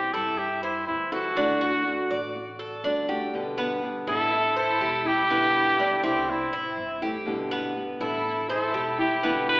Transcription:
Already playing: E3 G3 C4 E4 G4
0.13 G2 E4 A4
0.38 G4, muted nylon-string guitar stroke
0.63 E4 C5
0.87 D2 E3 G3 C4 E4
1.12 E3 G3 C4 E4 F#4 A4
1.36 D3 A3 D4 F#4
1.61 F#4
1.85 D3 A3 D4 F#4
2.10 A1 D5
2.35 muted nylon-string guitar stroke
2.59 A4
2.84 G1 D3 A3 D4 F#4
3.08 A3 D4 F#4 G4
3.33 B2 D3 G3 B3 G4
3.58 B3
3.83 D3 G3 B3 G4
4.07 A1 D3 G3 B3 E4 G4 A4
4.32 muted nylon-string guitar stroke
4.56 E4 A4 C5
4.80 E1 G4
5.05 G3 C4 E4 G4
5.30 B2 D3 G3 B3 E4
5.79 D3 G3 B3 D4 E4
6.03 C2 D3 G3 B3 C4 E4 G4
6.28 C4 E4, muted nylon-string guitar stroke
6.52 A1 E4
6.77 G1
7.01 E3 A3 C4 E4 G4
7.26 B2 D3 G3 B3 G4
7.51 B3
7.76 D3 G3 B3 G4
8.00 A1 D3 G3 B3 E4 G4 A4
8.25 muted nylon-string guitar stroke
8.49 E4 A4 C5
8.74 E1 G4
8.98 G3 C4 E4 G4
9.22 B2 D3 G3 B3 E4
9.48 G4 B4

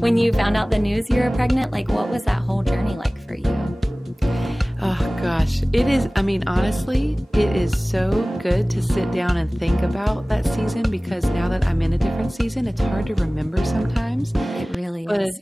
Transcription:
Already playing: A1
0.18 F2 C3, closed hi-hat
0.33 G1 F3 A3 C4 F4, kick, closed hi-hat
0.56 F2 C3, muted clean electric guitar stroke, closed hi-hat
0.72 A1, kick, closed hi-hat, high bongo
0.95 F2 C3, closed hi-hat
1.11 C2 F3 A3 C4 F4, kick, cross-stick, closed hi-hat, high bongo
1.34 A#1, closed hi-hat, high bongo
1.50 A1, kick, cross-stick, closed hi-hat
1.73 F2 C3, closed hi-hat
1.88 F3 A3 C4 F4, kick, open hi-hat, high bongo, low bongo
2.12 F2 C3, closed hi-hat
2.28 A#1, kick, closed hi-hat
2.50 A#2 F3, closed hi-hat
2.65 A#1 F3 A#3 C#4 F4, kick, closed hi-hat
2.89 A#2 F3, closed hi-hat
3.05 C#2, kick, cross-stick, closed hi-hat
3.28 A#2 F3, closed hi-hat
3.44 C#2 F3 A#3 C#4 F4, kick, closed hi-hat
3.67 A#2 F3, muted clean electric guitar stroke, closed hi-hat
3.82 C2, kick, closed hi-hat, high bongo
4.05 A#2 F3, closed hi-hat
4.22 A#1 F3 A#3 C#4 F4, kick, cross-stick, closed hi-hat, high bongo
4.45 A1, closed hi-hat, high bongo
4.61 A#1, kick, cross-stick, closed hi-hat
4.84 A#2 F3, closed hi-hat
5.00 F3 A#3 C#4 F4, kick, open hi-hat, high bongo, low bongo
5.22 A#2 F3, closed hi-hat
5.39 F1, kick, closed hi-hat
5.62 F2 C3, closed hi-hat
5.78 F1 F3 A3 C4 F4, kick, closed hi-hat
6.01 F2 C3, closed hi-hat
6.17 A1, kick, cross-stick, closed hi-hat
6.40 F2 C3, closed hi-hat
6.56 G1 F3 A3 C4 F4, kick, closed hi-hat
6.79 F2 C3, muted clean electric guitar stroke, closed hi-hat
6.94 A1, kick, closed hi-hat, high bongo
7.17 F2 C3, closed hi-hat
7.33 C2 F3 A3 C4 F4, kick, cross-stick, closed hi-hat, high bongo
7.57 A#1, closed hi-hat, high bongo
7.73 A1, kick, cross-stick, closed hi-hat
7.96 F2 C3, closed hi-hat
8.11 F3 A3 C4 F4, kick, open hi-hat, high bongo, low bongo
8.35 F2 C3, closed hi-hat
8.50 A#1, kick, closed hi-hat
8.74 A#2 F3, closed hi-hat
8.89 A#1 F3 A#3 C#4 F4, kick, closed hi-hat
9.13 A#2 F3, closed hi-hat
9.29 C#2, kick, cross-stick, closed hi-hat
9.52 A#2 F3, closed hi-hat
9.67 C#2 F3 A#3 C#4 F4, kick, closed hi-hat
9.90 A#2 F3, muted clean electric guitar stroke, closed hi-hat
10.06 C2, kick, closed hi-hat, high bongo
10.29 A#1 A#2 F3, closed hi-hat
10.44 A1 F3 A#3 C#4 F4, kick, closed hi-hat, high bongo
10.68 closed hi-hat, high bongo
10.84 F2, kick, cross-stick, closed hi-hat
11.07 A#2 F3, closed hi-hat
11.23 G1 F3 A#3 C#4 F4, kick, open hi-hat, high bongo, low bongo
11.46 A#2 F3, closed hi-hat
11.62 F1, kick, closed hi-hat
11.85 F2 C3, closed hi-hat
12.00 F1 F3 A3 C4 F4, kick, closed hi-hat
12.24 F2 C3, closed hi-hat
12.40 A1, kick, cross-stick, closed hi-hat
12.63 F2 C3, closed hi-hat
12.79 G1 F3 A3 C4 F4, kick, closed hi-hat
13.02 F2 C3, muted clean electric guitar stroke, closed hi-hat
13.17 A1, kick, closed hi-hat, high bongo
13.41 F2 C3, closed hi-hat
13.56 C2 F3 A3 C4 F4, kick, cross-stick, closed hi-hat, high bongo
13.79 A#1, closed hi-hat, high bongo
13.96 A1, kick, cross-stick, closed hi-hat
14.18 F2 C3, closed hi-hat
14.35 F3 A3 C4 F4, kick, open hi-hat, high bongo, low bongo
14.58 F2 C3, closed hi-hat

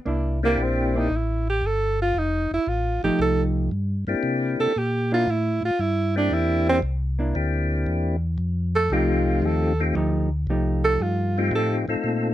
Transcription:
0.05 C2 A#3 D4 E4
0.43 A#3 C4 D4 E4 G4
0.58 A#1
0.62 C4
0.95 A#3 D4 D#4 E4
1.10 A1
1.16 E4
1.50 G4
1.62 G1
1.66 A4
2.02 F4
2.14 F1
2.18 D#4
2.51 F1 E4
2.67 A1 F4
3.03 A1 F3 A3 D#4 G4
3.19 C2 A4
3.71 G2
4.07 G2 A#3 C4 D4 E4 G4
4.23 C3
4.60 C3 A4
4.76 A#2 G4
5.12 A#3 D4 E4 F4
5.27 A2 E4
5.62 A2 F4
5.79 G2 E4
6.16 A#3 C4 D4 E4 G4
6.31 E2 E4
6.69 C4
6.82 C2
7.19 A#3 D4 E4
7.35 D2 A#3 C4 D4 E4 G4
7.86 E2
8.38 F2
8.75 A4
8.90 C2 F3 A3 C4 D#4 F4 G4
9.42 D#2 A4
9.80 A3 C4 D#4 F4 G4
9.95 D2 F3 A3 D#4 G4
10.47 C2 F3 A3 D#4 G4
10.85 A4
11.00 G2 F4
11.38 A3 C4 D#4 F4 G4
11.51 A2 A4
11.88 A2 A3 C4 D#4 F4 A4
12.04 A#2

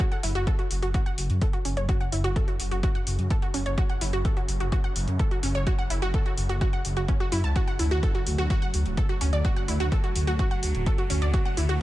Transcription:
0.00 F#2 C#3
0.12 F#5, closed hi-hat
0.23 F#1 E4, open hi-hat
0.35 F#1 F#4, closed hi-hat
0.47 A4, kick, closed hi-hat
0.59 F#4, closed hi-hat
0.71 F#1, open hi-hat
0.82 F#1 F#4, closed hi-hat
0.94 F#4, kick, closed hi-hat
1.06 F#5, closed hi-hat
1.18 F#1, open hi-hat
1.30 F#2, closed hi-hat
1.41 A4, kick, closed hi-hat
1.53 F#4, closed hi-hat
1.65 F#1 C#4, open hi-hat
1.77 F#1 C#5, closed hi-hat
1.89 F#4, kick, closed hi-hat
2.01 F#5, closed hi-hat
2.12 F#1 E4, open hi-hat
2.24 F#1 F#4, closed hi-hat
2.36 A4, kick, closed hi-hat
2.48 F#4, closed hi-hat
2.60 F#1, open hi-hat
2.71 F#1 F#4, closed hi-hat
2.83 F#4, kick, closed hi-hat
2.95 F#5, closed hi-hat
3.07 F#1, open hi-hat
3.19 F#2, closed hi-hat
3.30 A4, kick, closed hi-hat
3.42 F#4, closed hi-hat
3.54 F#1 C#4, open hi-hat
3.66 F#1 C#5, closed hi-hat
3.78 F#4, kick, closed hi-hat
3.89 F#5, closed hi-hat
4.01 F#1 E4, open hi-hat
4.13 F#1 F#4, closed hi-hat
4.25 A4, kick, closed hi-hat
4.37 F#4, closed hi-hat
4.49 F#1, open hi-hat
4.60 F#1 F#4, closed hi-hat
4.72 F#4, kick, closed hi-hat
4.84 F#5, closed hi-hat
4.96 F#1, open hi-hat
5.08 F#2, closed hi-hat
5.19 A4, kick, closed hi-hat
5.31 F#4, closed hi-hat
5.43 F#1 C#4, open hi-hat
5.55 F#1 C#5, closed hi-hat
5.67 F#4, kick, closed hi-hat
5.79 F#5, closed hi-hat
5.90 F#1 E4, open hi-hat
6.02 F#1 F#4, closed hi-hat
6.14 A4, kick, closed hi-hat
6.26 F#4, closed hi-hat
6.37 F#1, open hi-hat
6.49 F#1 F#4, closed hi-hat
6.61 F#4, kick, closed hi-hat
6.73 F#5, closed hi-hat
6.85 F#1, open hi-hat
6.97 F#1 F#4, closed hi-hat
7.08 C#4, kick, closed hi-hat
7.20 F#4, closed hi-hat
7.32 F#2 E4, open hi-hat
7.44 C#2 A5, closed hi-hat
7.56 F#3 A3 F#4, kick, closed hi-hat
7.67 F#5, closed hi-hat
7.79 D2 E4, open hi-hat
7.91 D2 F#4, closed hi-hat
8.03 A4, kick, closed hi-hat
8.15 F#4, closed hi-hat
8.27 D2, open hi-hat
8.38 D2 F#4, closed hi-hat
8.50 F#4, kick, closed hi-hat
8.62 F#5, closed hi-hat
8.74 D2, open hi-hat
8.86 D1, closed hi-hat
8.97 A4, kick, closed hi-hat
9.09 F#4, closed hi-hat
9.21 D2 C#4, open hi-hat
9.33 D2 D5, closed hi-hat
9.45 F#4, kick, closed hi-hat
9.56 F#5, closed hi-hat
9.68 D2 E4, open hi-hat
9.80 D2 F#4, closed hi-hat
9.92 A4, kick, closed hi-hat
10.04 F#4, closed hi-hat
10.15 D2, open hi-hat
10.27 D2 F#4, closed hi-hat
10.39 F#4, kick, closed hi-hat
10.51 F#5, closed hi-hat
10.63 D2, open hi-hat
10.75 D1, closed hi-hat
10.86 A4, kick, closed hi-hat
10.98 F#4, closed hi-hat
11.10 D2 C#4, open hi-hat
11.22 D2 D5, closed hi-hat
11.34 F#4, kick, closed hi-hat
11.45 F#5, closed hi-hat
11.57 D2 E4, open hi-hat
11.69 D2 F#4, closed hi-hat

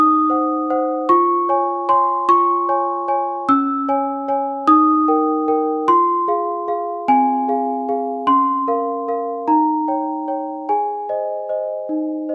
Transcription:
Already playing: D#4 D#6
0.30 C5 F#5
0.70 C5 F#5
1.09 F4 C#6
1.49 C#5 G#5
1.89 C#5 G#5 C6
2.29 F4 C#6
2.69 C#5 G#5
3.08 C#5 G#5
3.49 C#4 E6
3.88 C#5 G#5
4.28 C#5 G#5
4.67 D#4 D#6
5.08 A#4 G5
5.48 A#4 G5
5.88 F4 C6
6.28 G#4 F5
6.68 G#4 F5
7.08 C4 G#5
7.48 G#4 F5
7.89 G#4 F5
8.27 C#4 C6
8.68 A#4 F5
9.08 A#4 F5
9.48 D#4 A#5
9.88 C#5 G5
10.28 C#5 G5
10.69 G#4 G#5
11.09 C5 D#5
11.49 C5 D#5
11.89 D#4
12.29 C5 D#5

